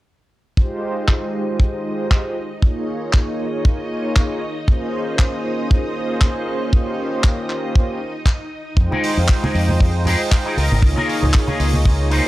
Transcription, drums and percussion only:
0.57 kick
1.08 kick, clap
1.60 kick
2.11 kick, clap
2.62 kick
3.13 kick, clap
3.65 kick
4.16 kick, clap
4.68 kick
5.19 kick, clap
5.71 kick
6.21 kick, clap
6.73 kick
7.24 kick, clap
7.50 clap
7.76 kick
8.26 kick, clap
8.77 kick
8.92 high conga
9.04 open hi-hat
9.28 kick, clap
9.44 high conga
9.55 open hi-hat
9.69 high conga
9.80 kick
10.05 open hi-hat, low conga
10.32 kick, clap
10.58 open hi-hat
10.72 high conga
10.82 kick
10.98 high conga
11.10 open hi-hat
11.23 low conga
11.34 kick, clap
11.48 high conga
11.60 open hi-hat
11.74 high conga
11.85 kick
12.11 open hi-hat

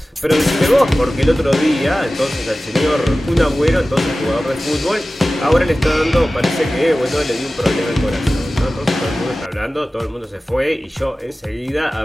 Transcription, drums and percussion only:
0.31 snare
0.46 snare
0.61 snare
0.92 kick, open hi-hat
1.23 kick
1.53 snare, open hi-hat
2.15 open hi-hat
2.75 snare, open hi-hat
3.07 kick
3.37 kick, open hi-hat
3.68 kick
3.97 snare, open hi-hat
4.59 open hi-hat
5.21 snare, open hi-hat
5.52 kick
5.82 kick, crash
6.13 kick
6.44 snare, open hi-hat
7.06 open hi-hat
7.66 snare, open hi-hat
7.96 kick
8.12 snare
8.27 kick, open hi-hat
8.57 kick
8.87 snare, open hi-hat

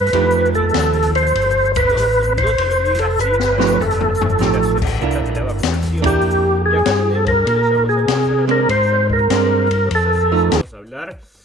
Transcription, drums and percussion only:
0.13 kick, ride
0.74 kick, snare, hi-hat pedal, ride
1.15 ride
1.35 kick, ride
1.76 kick, ride
1.97 hi-hat pedal
2.37 kick, ride
2.58 kick, ride
2.99 ride
3.19 hi-hat pedal
3.40 snare
3.60 snare
3.81 floor tom
4.01 floor tom
4.21 floor tom
4.41 snare, hi-hat pedal
4.82 kick, crash
5.02 kick
5.63 kick, snare, hi-hat pedal, ride
6.04 kick, ride
6.86 kick, snare, hi-hat pedal, ride
7.26 kick, ride
7.47 kick, ride
8.08 kick, snare, hi-hat pedal, ride
8.49 ride
8.69 kick, ride
9.10 kick
9.30 kick, snare, hi-hat pedal, ride
9.71 ride
9.91 kick, ride
10.52 kick, snare, hi-hat pedal, ride

